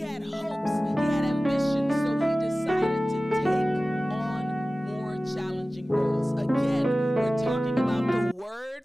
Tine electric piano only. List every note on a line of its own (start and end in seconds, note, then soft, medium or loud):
0.00 0.59 E3 medium
0.00 0.59 G#3 soft
0.00 0.60 A3 soft
0.00 0.60 C#4 medium
0.00 0.61 G#4 medium
0.33 0.50 E5 medium
0.51 0.92 A5 medium
0.63 0.95 E3 soft
0.63 0.95 G#3 soft
0.63 0.94 A3 soft
0.63 0.96 C#4 soft
0.63 0.96 G#5 medium
0.94 2.77 D3 medium
0.94 2.78 F#3 soft
0.94 2.78 A3 soft
0.94 2.79 B3 soft
0.98 2.79 E4 medium
2.81 3.41 D3 soft
2.81 3.42 F#3 soft
2.81 3.44 A3 soft
2.81 3.44 B3 soft
2.81 3.44 E4 soft
3.42 5.87 D3 medium
3.42 5.87 F#3 soft
3.42 5.88 G#3 medium
3.42 5.88 B3 soft
3.46 5.89 F#4 medium
5.90 7.72 C#3 medium
5.90 7.73 E3 medium
5.90 7.74 A3 medium
5.90 7.74 G#4 medium
5.94 7.75 E4 medium
7.76 8.31 C3 medium
7.76 8.31 G3 soft
7.76 8.31 A3 medium
7.76 8.31 A#3 medium
7.76 8.31 F4 medium